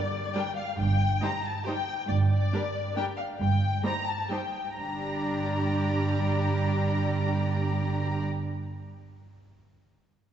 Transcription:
0.00 0.33 D5 medium
0.34 0.43 G3 soft
0.34 0.43 D4 soft
0.34 0.43 A#4 soft
0.34 0.42 D5 soft
0.34 0.56 G5 medium
0.56 0.77 F5 medium
0.78 1.13 G1 soft
0.78 1.13 G2 soft
0.78 1.22 G5 medium
1.22 1.30 G3 soft
1.22 1.31 D#4 soft
1.22 1.30 G4 soft
1.22 1.30 C5 soft
1.22 1.44 A#5 medium
1.45 1.66 A5 medium
1.65 1.75 G3 soft
1.65 1.74 D#4 soft
1.65 1.73 G4 soft
1.65 1.73 C5 soft
1.65 2.08 G5 medium
2.09 2.43 G1 soft
2.09 2.43 G2 medium
2.09 2.17 D5 medium
2.30 2.94 D5 medium
2.52 2.61 G3 soft
2.52 2.60 D4 soft
2.52 2.61 G4 soft
2.52 2.62 A#4 soft
2.96 3.04 G3 soft
2.96 3.04 D4 soft
2.96 3.05 G4 soft
2.96 3.05 A#4 soft
2.96 3.04 G5 medium
3.17 3.25 F5 medium
3.40 3.75 G1 soft
3.40 3.75 G2 soft
3.40 3.83 G5 medium
3.84 3.92 G3 soft
3.84 3.92 D#4 soft
3.84 3.94 G4 soft
3.84 3.93 C5 soft
3.84 4.07 A#5 medium
4.07 4.31 A5 medium
4.30 4.39 G3 soft
4.30 4.39 D#4 soft
4.30 4.39 G4 soft
4.30 4.40 C5 soft
4.30 4.79 G5 soft
4.78 8.20 G1 soft
4.78 8.21 G2 soft
4.78 8.20 G3 soft
4.78 8.20 D4 soft
4.78 8.21 G4 soft
4.78 8.21 D5 soft
4.78 8.19 A#5 soft

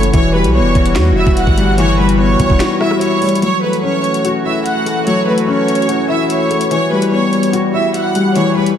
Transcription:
0.00 0.11 F#1 loud
0.00 0.10 E3 medium
0.00 0.15 F#3 medium
0.00 0.10 A3 medium
0.00 0.15 A3 medium
0.00 0.15 C#4 loud
0.00 0.14 E4 medium
0.00 0.13 F#4 medium
0.00 0.11 C#5 medium
0.00 0.11 C#6 medium
0.00 closed hi-hat medium
0.13 0.46 E1 loud
0.13 1.16 E3 medium
0.13 3.39 E3 medium
0.13 3.39 G3 medium
0.13 3.39 F#4 loud
0.13 0.31 C#5 loud
0.13 0.31 C#6 medium
0.13 kick loud
0.13 closed hi-hat medium
0.34 1.37 G3 medium
0.34 0.51 B4 medium
0.34 0.52 B5 medium
0.44 0.61 B1 loud
0.44 closed hi-hat medium
0.54 1.57 B3 medium
0.54 0.93 C#5 medium
0.54 0.94 C#6 medium
0.60 0.74 E1 loud
0.75 0.97 E1 loud
0.75 kick medium
0.75 closed hi-hat soft
0.86 closed hi-hat medium
0.95 1.13 E2 loud
0.95 1.98 F#4 loud
0.95 finger snap loud
0.95 snare loud
0.95 closed hi-hat medium
1.11 1.26 E1 loud
1.16 2.19 E4 medium
1.16 1.34 E5 medium
1.16 1.34 E6 medium
1.27 1.46 E1 loud
1.27 kick loud
1.37 1.76 F#5 medium
1.37 1.76 F#6 medium
1.37 closed hi-hat medium
1.47 2.36 G1 loud
1.47 kick loud
1.57 1.97 G3 medium
1.57 closed hi-hat medium
1.78 2.81 E3 loud
1.78 1.95 C#5 loud
1.78 1.96 C#6 medium
1.78 closed hi-hat medium
1.99 3.01 G3 medium
1.99 2.16 B4 medium
1.99 2.16 B5 medium
2.09 closed hi-hat medium
2.19 3.22 B3 medium
2.19 2.77 C#5 medium
2.19 2.77 C#6 medium
2.40 2.49 B1 loud
2.40 kick medium
2.40 closed hi-hat medium
2.50 2.60 E1 loud
2.50 kick medium
2.60 3.42 F#4 loud
2.60 finger snap loud
2.60 snare loud
2.60 closed hi-hat medium
2.81 3.42 E4 loud
2.81 2.98 E5 medium
2.81 2.98 E6 medium
2.81 cross-stick medium
2.91 cross-stick medium
3.01 3.40 C#5 medium
3.01 3.40 C#6 medium
3.01 closed hi-hat medium
3.22 3.42 G3 medium
3.22 closed hi-hat soft
3.22 open hi-hat medium
3.29 closed hi-hat medium
3.35 closed hi-hat medium
3.42 8.78 E3 medium
3.42 4.45 F#3 medium
3.42 6.68 A3 medium
3.42 8.78 F#4 medium
3.42 3.60 C#5 loud
3.42 3.60 C#6 medium
3.42 closed hi-hat medium
3.62 4.66 A3 medium
3.62 3.80 B4 medium
3.62 3.80 B5 medium
3.73 closed hi-hat medium
3.83 4.86 C#4 medium
3.83 4.22 C#5 medium
3.83 4.23 C#6 medium
4.04 closed hi-hat soft
4.14 closed hi-hat medium
4.25 5.27 F#4 loud
4.25 closed hi-hat medium
4.45 5.48 E4 medium
4.45 4.62 E5 medium
4.45 4.63 E6 medium
4.66 5.04 F#5 medium
4.66 5.05 F#6 medium
4.66 closed hi-hat medium
4.86 5.26 A3 medium
4.86 closed hi-hat medium
5.07 6.10 F#3 medium
5.07 5.24 C#5 loud
5.07 5.24 C#6 medium
5.07 closed hi-hat medium
5.27 6.30 A3 medium
5.27 5.44 B4 medium
5.27 5.45 B5 medium
5.38 closed hi-hat medium
5.48 6.51 C#4 medium
5.48 6.06 C#5 medium
5.48 6.06 C#6 medium
5.68 closed hi-hat medium
5.75 closed hi-hat medium
5.82 closed hi-hat soft
5.88 6.71 F#4 medium
5.88 closed hi-hat medium
6.09 6.71 E4 medium
6.09 6.26 E5 medium
6.09 6.27 E6 medium
6.30 6.69 C#5 medium
6.30 6.69 C#6 medium
6.30 closed hi-hat medium
6.50 6.71 A3 medium
6.50 closed hi-hat medium
6.61 closed hi-hat medium
6.71 7.74 E3 medium
6.71 8.78 G3 medium
6.71 6.88 C#5 medium
6.71 6.89 C#6 medium
6.71 closed hi-hat medium
6.92 7.94 G3 medium
6.92 7.09 B4 medium
6.92 7.09 B5 medium
7.02 closed hi-hat medium
7.12 8.15 B3 medium
7.12 7.51 C#5 medium
7.12 7.51 C#6 medium
7.33 closed hi-hat soft
7.43 closed hi-hat medium
7.53 8.56 F#4 medium
7.53 closed hi-hat medium
7.73 8.76 E4 medium
7.73 7.91 E5 medium
7.73 7.92 E6 medium
7.94 8.33 F#5 medium
7.94 8.34 F#6 medium
7.94 closed hi-hat medium
8.15 8.55 G3 medium
8.15 closed hi-hat medium
8.36 8.78 E3 medium
8.36 8.53 C#5 loud
8.36 8.53 C#6 medium
8.36 closed hi-hat medium
8.56 8.78 G3 medium
8.56 8.73 B4 medium
8.56 8.74 B5 medium
8.66 closed hi-hat medium

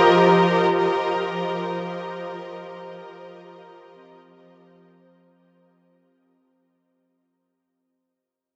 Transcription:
0.00 4.85 F3 medium
0.00 4.97 F3 medium
0.00 4.87 F4 medium
0.00 4.86 G4 medium
0.00 4.86 A#4 medium
0.00 4.96 C5 medium
0.00 4.87 D#5 medium
3.96 6.78 C4 medium

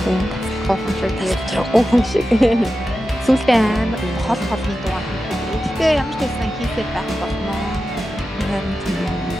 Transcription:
0.00 0.12 C2 loud
0.00 1.07 D2 medium
0.00 1.08 A2 medium
0.00 1.07 D3 medium
0.00 1.28 D4 medium
0.00 1.28 A4 medium
0.00 0.43 B4 medium
0.00 1.27 E5 medium
0.10 snare soft
0.20 0.34 D1 loud
0.20 kick medium
0.42 0.70 D1 loud
0.42 0.85 A4 medium
0.42 crash medium
0.65 kick medium
0.77 snare soft
0.86 1.15 D1 medium
0.86 1.18 A4 medium
0.86 snare loud
0.86 crash medium
1.08 1.31 D2 medium
1.08 1.31 A2 medium
1.08 1.30 D3 medium
1.08 kick medium
1.31 1.45 C2 medium
1.31 2.85 C3 medium
1.31 2.86 G3 medium
1.31 4.83 C4 medium
1.31 2.84 C4 loud
1.31 4.83 G4 medium
1.31 4.83 D5 loud
1.31 1.97 E5 loud
1.31 kick loud
1.31 crash medium
1.54 1.67 G1 medium
1.76 1.90 C2 loud
1.76 snare loud
1.76 crash medium
1.88 snare soft
1.97 2.12 C2 medium
1.97 2.63 G5 loud
1.97 kick loud
2.20 2.47 C2 medium
2.20 crash medium
2.43 kick medium
2.63 2.92 C2 medium
2.63 2.86 F#5 loud
2.63 snare loud
2.63 crash medium
2.86 3.06 C3 medium
2.86 3.08 G3 medium
2.86 3.07 C4 medium
2.86 3.49 E5 loud
2.86 kick loud
3.08 3.23 C2 medium
3.08 4.62 C3 medium
3.08 4.63 G3 loud
3.08 4.62 C4 loud
3.08 kick loud
3.08 crash medium
3.31 3.45 C2 loud
3.52 3.67 A1 medium
3.52 3.88 D5 medium
3.52 snare loud
3.52 crash medium
3.76 3.89 C2 medium
3.76 kick medium
3.91 3.97 B4 medium
3.97 4.25 C2 medium
3.97 4.40 C5 loud
3.97 crash medium
4.20 kick medium
4.32 snare soft
4.41 4.70 C2 medium
4.41 4.62 C5 loud
4.41 snare loud
4.41 crash medium
4.64 4.86 C3 medium
4.64 4.86 G3 medium
4.64 4.85 C4 medium
4.64 5.25 D5 loud
4.64 kick medium
4.86 5.00 D1 medium
4.86 6.40 D2 medium
4.86 6.41 A2 medium
4.86 8.15 D4 medium
4.86 9.39 A4 medium
4.86 8.15 E5 loud
4.86 kick loud
4.86 crash medium
4.90 6.39 D3 loud
5.08 5.22 A1 loud
5.24 5.31 E5 medium
5.31 5.45 D1 medium
5.31 5.72 F#5 loud
5.31 snare loud
5.31 crash medium
5.43 snare soft
5.53 5.67 D1 medium
5.53 kick medium
5.75 6.03 D1 loud
5.75 6.21 A5 loud
5.75 crash medium
5.97 kick medium
6.19 6.47 D1 medium
6.19 6.63 F#5 loud
6.19 snare loud
6.19 crash soft
6.41 6.61 D2 medium
6.41 6.63 A2 medium
6.41 6.62 D3 medium
6.41 kick medium
6.63 6.78 D1 medium
6.63 8.17 D2 medium
6.63 8.18 A2 medium
6.63 8.19 D3 loud
6.63 7.52 E5 loud
6.63 kick loud
6.63 crash medium
6.86 7.00 D1 medium
7.08 7.22 C2 medium
7.08 snare loud
7.08 crash medium
7.20 snare soft
7.30 7.44 D1 medium
7.30 kick medium
7.52 7.79 D1 medium
7.52 8.00 F#5 loud
7.52 crash medium
7.75 kick medium
7.86 snare soft
7.97 8.10 F#1 medium
7.97 8.15 E5 loud
7.97 snare loud
7.97 crash medium
8.17 8.32 G1 medium
8.17 9.39 G2 medium
8.17 9.39 D3 medium
8.17 9.39 G3 medium
8.17 9.39 D4 medium
8.17 kick medium
8.21 9.39 G3 loud
8.39 8.55 G1 medium
8.39 9.09 D5 loud
8.39 kick loud
8.39 crash medium
8.63 8.77 D1 medium
8.84 8.98 G1 medium
8.84 snare loud
8.84 crash medium
8.97 snare soft
9.06 9.21 G1 medium
9.06 9.39 F#5 loud
9.06 kick medium
9.29 9.39 G1 loud
9.29 crash medium

